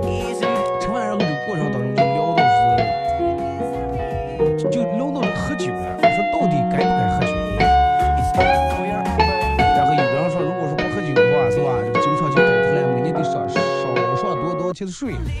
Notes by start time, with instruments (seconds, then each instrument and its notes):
Already playing: nylon-string guitar F#3 F#4 G#4, felt piano B4 C#5
0.03 nylon-string guitar B3
0.42 nylon-string guitar B2, steel-string acoustic guitar C#5
0.81 nylon-string guitar F#4
1.20 nylon-string guitar B3, steel-string acoustic guitar D#5
1.60 nylon-string guitar G#3
1.98 nylon-string guitar B4, steel-string acoustic guitar F5
2.38 nylon-string guitar B3, steel-string acoustic guitar F#5
2.78 nylon-string guitar C#3, steel-string acoustic guitar F5
3.19 nylon-string guitar F4
3.59 nylon-string guitar B3
3.99 nylon-string guitar C#3
4.39 nylon-string guitar D#3, felt piano A#4
4.64 felt piano C#5
4.79 nylon-string guitar F3
5.19 nylon-string guitar F#2, steel-string acoustic guitar D#5
5.59 nylon-string guitar F#4
5.98 nylon-string guitar D#4
6.03 steel-string acoustic guitar F5
6.40 nylon-string guitar F#3
6.78 nylon-string guitar A#4, steel-string acoustic guitar F#5
7.20 nylon-string guitar D#4, steel-string acoustic guitar D#5
7.57 nylon-string guitar D3, steel-string acoustic guitar F#5
8.00 nylon-string guitar F#4
8.37 nylon-string guitar C#4, felt piano C#5 F#5, steel-string acoustic guitar G#5
8.77 nylon-string guitar F#3
9.18 nylon-string guitar A4, steel-string acoustic guitar A5
9.58 nylon-string guitar C#4, steel-string acoustic guitar F#5
9.98 nylon-string guitar B2, steel-string acoustic guitar C#5
10.39 nylon-string guitar F#4
10.78 nylon-string guitar D#4, steel-string acoustic guitar D#5
11.16 nylon-string guitar F#3, steel-string acoustic guitar B4
11.56 nylon-string guitar F#4
11.95 nylon-string guitar D#4, steel-string acoustic guitar C#5
12.35 nylon-string guitar C#3 F#3 B3 F#4 G#4, steel-string acoustic guitar B4
12.76 nylon-string guitar F#4
13.15 felt piano F5
13.54 nylon-string guitar C#3, steel-string acoustic guitar C#5
13.95 nylon-string guitar B2, steel-string acoustic guitar C#5
14.35 nylon-string guitar A#2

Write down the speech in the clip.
吃饭然后这个过程当中就聊到是，就聊到这个喝酒了，说到底该不该喝酒。然后有的人说，如果说不喝酒的话，是吧？这个酒厂就倒塌了，每年得少少上多多钱的税。